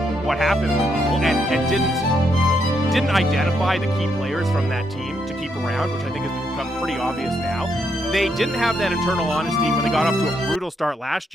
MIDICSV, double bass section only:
0, 0, Header, 1, 2, 480
1, 0, Start_track
1, 0, Key_signature, 0, "major"
1, 0, Tempo, 558659
1, 320, Time_signature, 2, 2, 24, 8
1, 2723, Tempo, 591133
1, 4163, Tempo, 567644
1, 5603, Tempo, 557621
1, 8968, End_track
2, 0, Start_track
2, 0, Title_t, "Double bass section"
2, 0, Program_c, 0, 48
2, 0, Note_on_c, 0, 38, 57
2, 302, Note_off_c, 0, 38, 0
2, 321, Note_on_c, 0, 38, 69
2, 742, Note_off_c, 0, 38, 0
2, 803, Note_on_c, 0, 38, 75
2, 1219, Note_off_c, 0, 38, 0
2, 1276, Note_on_c, 0, 28, 75
2, 1699, Note_off_c, 0, 28, 0
2, 1755, Note_on_c, 0, 29, 74
2, 2178, Note_off_c, 0, 29, 0
2, 2233, Note_on_c, 0, 30, 66
2, 3163, Note_off_c, 0, 30, 0
2, 3199, Note_on_c, 0, 31, 49
2, 3672, Note_off_c, 0, 31, 0
2, 3682, Note_on_c, 0, 31, 49
2, 3992, Note_off_c, 0, 31, 0
2, 4167, Note_on_c, 0, 36, 41
2, 4614, Note_off_c, 0, 36, 0
2, 4646, Note_on_c, 0, 31, 47
2, 5115, Note_off_c, 0, 31, 0
2, 5127, Note_on_c, 0, 36, 42
2, 6089, Note_off_c, 0, 36, 0
2, 6090, Note_on_c, 0, 29, 51
2, 6556, Note_off_c, 0, 29, 0
2, 6567, Note_on_c, 0, 36, 55
2, 7044, Note_on_c, 0, 29, 59
2, 7049, Note_off_c, 0, 36, 0
2, 8004, Note_off_c, 0, 29, 0
2, 8006, Note_on_c, 0, 38, 63
2, 8470, Note_off_c, 0, 38, 0
2, 8478, Note_on_c, 0, 36, 71
2, 8963, Note_off_c, 0, 36, 0
2, 8968, End_track
0, 0, End_of_file